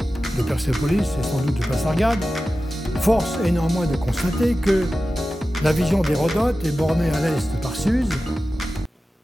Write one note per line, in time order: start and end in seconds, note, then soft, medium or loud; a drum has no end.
0.00 0.26 F#1 medium
0.00 8.85 D#3 medium
0.00 8.85 A#3 medium
0.00 0.96 C#4 medium
0.00 0.96 F#4 medium
0.00 8.85 F#4 medium
0.00 0.96 F5 loud
0.00 8.85 F5 medium
0.00 kick loud
0.00 tambourine medium
0.15 0.20 A#3 medium
0.15 tambourine soft
0.15 djembe slap medium
0.24 0.37 D#1 medium
0.24 clap loud
0.24 open hi-hat medium
0.24 tambourine loud
0.24 muted conga medium
0.24 djembe tone medium
0.39 0.48 D#2 loud
0.39 0.48 D#4 loud
0.39 tambourine soft
0.39 high conga medium
0.49 kick loud
0.49 mid tom medium
0.49 tambourine medium
0.49 muted conga medium
0.64 0.83 D#1 medium
0.64 tambourine soft
0.74 0.87 D#4 medium
0.74 clap medium
0.74 open hi-hat loud
0.74 tambourine medium
0.74 muted conga soft
0.88 1.08 F#1 medium
0.88 mid tom medium
0.88 tambourine soft
0.88 djembe slap medium
0.88 djembe tone medium
0.98 1.21 C#4 medium
0.98 1.21 F#4 medium
0.98 1.07 A#4 loud
0.98 1.21 D#5 loud
0.98 kick loud
0.98 tambourine medium
0.98 muted conga medium
0.98 djembe tone medium
0.98 high conga medium
0.98 low conga medium
1.13 1.21 D#1 medium
1.13 tambourine soft
1.23 1.35 C#4 medium
1.23 1.35 F#4 medium
1.23 1.36 G#4 medium
1.23 1.35 D#5 medium
1.23 open hi-hat loud
1.23 tambourine loud
1.23 djembe tone medium
1.23 low conga loud
1.38 tambourine soft
1.38 muted conga soft
1.38 djembe slap medium
1.48 1.62 A#3 medium
1.48 kick loud
1.48 tambourine medium
1.62 clap medium
1.62 tambourine soft
1.62 muted conga medium
1.62 high conga medium
1.72 2.19 A#1 loud
1.72 1.90 C#4 medium
1.72 1.86 D#4 medium
1.72 1.90 F#4 medium
1.72 1.90 D#5 loud
1.72 mid tom medium
1.72 open hi-hat medium
1.72 tambourine medium
1.87 tambourine soft
1.87 muted conga soft
1.97 2.05 A#4 loud
1.97 kick loud
1.97 tambourine medium
2.12 clap medium
2.12 tambourine soft
2.12 high conga medium
2.21 2.43 D#2 medium
2.21 2.93 C#4 medium
2.21 2.93 F#4 medium
2.21 2.29 A#4 loud
2.21 2.93 D#5 loud
2.21 open hi-hat loud
2.21 tambourine medium
2.21 muted conga medium
2.36 clap medium
2.36 tambourine soft
2.46 2.58 D#1 loud
2.46 2.59 D#4 medium
2.46 kick loud
2.46 mid tom medium
2.46 tambourine medium
2.46 muted conga medium
2.62 tambourine soft
2.71 open hi-hat medium
2.71 tambourine loud
2.71 muted conga soft
2.85 3.05 F#1 medium
2.85 2.95 F#4 medium
2.85 mid tom medium
2.85 tambourine soft
2.85 djembe slap medium
2.85 djembe tone medium
2.95 3.18 C#4 loud
2.95 3.18 F#4 medium
2.95 3.18 D#5 loud
2.95 kick loud
2.95 tambourine medium
2.95 muted conga soft
2.95 high conga medium
2.95 djembe tone medium
2.95 low conga medium
3.10 3.18 D#1 medium
3.10 3.15 A#3 medium
3.10 tambourine soft
3.19 4.90 C#4 medium
3.19 4.90 F#4 medium
3.19 4.90 F5 loud
3.19 open hi-hat medium
3.19 tambourine loud
3.19 djembe tone medium
3.19 low conga loud
3.34 3.44 D#4 loud
3.34 tambourine soft
3.34 djembe slap medium
3.34 muted conga soft
3.44 kick loud
3.44 mid tom medium
3.44 tambourine medium
3.44 djembe tone loud
3.44 high conga loud
3.59 3.68 C#4 medium
3.59 tambourine soft
3.59 muted conga medium
3.69 open hi-hat medium
3.69 tambourine loud
3.84 4.20 F#1 medium
3.84 3.93 A#4 medium
3.84 tambourine soft
3.84 muted conga soft
3.93 kick loud
3.93 tambourine medium
4.08 4.14 A#3 medium
4.08 tambourine soft
4.08 djembe slap medium
4.18 4.30 D#1 medium
4.18 clap loud
4.18 open hi-hat loud
4.18 tambourine medium
4.18 muted conga medium
4.18 djembe tone medium
4.33 4.41 D#2 loud
4.33 4.42 D#4 loud
4.33 tambourine soft
4.33 high conga medium
4.43 kick loud
4.43 mid tom medium
4.43 tambourine medium
4.43 muted conga medium
4.57 4.77 D#1 medium
4.57 tambourine soft
4.67 4.81 D#4 medium
4.67 clap medium
4.67 open hi-hat medium
4.67 tambourine medium
4.67 muted conga soft
4.82 5.02 F#1 medium
4.82 mid tom medium
4.82 tambourine soft
4.82 djembe slap medium
4.82 djembe tone medium
4.92 5.14 C#4 medium
4.92 5.14 F#4 medium
4.92 5.00 A#4 loud
4.92 5.14 D#5 loud
4.92 kick loud
4.92 tambourine medium
4.92 muted conga soft
4.92 djembe tone medium
4.92 high conga medium
4.92 low conga medium
5.07 5.15 D#1 medium
5.07 tambourine soft
5.16 5.29 C#4 medium
5.16 5.29 F#4 medium
5.16 5.30 G#4 medium
5.16 5.29 D#5 medium
5.16 open hi-hat medium
5.16 tambourine loud
5.16 djembe tone medium
5.16 low conga medium
5.31 tambourine soft
5.31 djembe slap medium
5.31 muted conga soft
5.41 5.55 A#3 medium
5.41 kick loud
5.41 tambourine medium
5.55 clap medium
5.55 tambourine soft
5.55 muted conga soft
5.55 high conga medium
5.66 6.07 D#1 medium
5.66 5.80 A#4 loud
5.66 mid tom medium
5.66 open hi-hat medium
5.66 tambourine loud
5.80 5.89 C#4 medium
5.80 5.89 F#4 medium
5.80 5.89 D#5 medium
5.80 tambourine soft
5.80 muted conga soft
5.90 6.04 C#4 medium
5.90 kick loud
5.90 tambourine medium
6.05 6.24 A#1 loud
6.05 6.15 C#5 loud
6.05 clap medium
6.05 tambourine soft
6.05 high conga medium
6.14 6.29 G#4 medium
6.14 open hi-hat medium
6.14 tambourine medium
6.14 muted conga medium
6.29 6.38 A#1 medium
6.29 6.39 A#4 loud
6.29 clap medium
6.29 tambourine soft
6.39 6.52 D#1 loud
6.39 6.53 D#4 medium
6.39 kick loud
6.39 mid tom medium
6.39 tambourine medium
6.39 muted conga medium
6.54 tambourine soft
6.64 open hi-hat medium
6.64 tambourine medium
6.64 muted conga soft
6.78 6.98 F#1 medium
6.78 6.88 F#4 medium
6.78 mid tom medium
6.78 tambourine soft
6.78 djembe slap medium
6.78 djembe tone medium
6.88 7.11 C#4 loud
6.88 7.11 F#4 medium
6.88 7.11 D#5 loud
6.88 kick loud
6.88 tambourine medium
6.88 muted conga soft
6.88 djembe tone medium
6.88 high conga medium
6.88 low conga medium
7.03 7.12 D#1 medium
7.03 7.09 A#3 medium
7.03 tambourine soft
7.12 8.61 C#4 medium
7.12 8.61 F#4 medium
7.12 8.61 F5 loud
7.12 open hi-hat medium
7.12 tambourine medium
7.12 djembe tone medium
7.12 low conga medium
7.28 7.37 D#4 loud
7.28 tambourine soft
7.28 muted conga soft
7.28 djembe slap medium
7.37 kick loud
7.37 mid tom medium
7.37 tambourine medium
7.37 high conga loud
7.37 djembe tone medium
7.52 7.61 C#5 medium
7.52 tambourine soft
7.52 muted conga soft
7.63 open hi-hat medium
7.63 tambourine medium
7.77 8.13 F#1 medium
7.77 7.87 A#4 medium
7.77 tambourine soft
7.77 muted conga soft
7.87 kick loud
7.87 tambourine medium
8.01 8.07 A#3 medium
8.01 tambourine soft
8.01 djembe slap medium
8.12 8.24 D#1 medium
8.12 clap loud
8.12 open hi-hat medium
8.12 tambourine medium
8.12 muted conga medium
8.12 djembe tone medium
8.26 8.35 D#2 loud
8.26 8.35 D#4 loud
8.26 tambourine soft
8.26 high conga medium
8.36 kick loud
8.36 mid tom medium
8.36 tambourine medium
8.36 muted conga medium
8.51 8.70 D#1 medium
8.51 tambourine soft
8.60 clap medium
8.60 open hi-hat medium
8.60 tambourine medium
8.60 muted conga soft
8.75 8.85 F#1 medium
8.75 mid tom medium
8.75 tambourine soft
8.75 djembe slap medium
8.75 djembe tone medium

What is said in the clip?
de Persépolis et sans doute de Passargade. Force est néanmoins de constater que la vision d'Hérodote est bornée à l'est par Suse.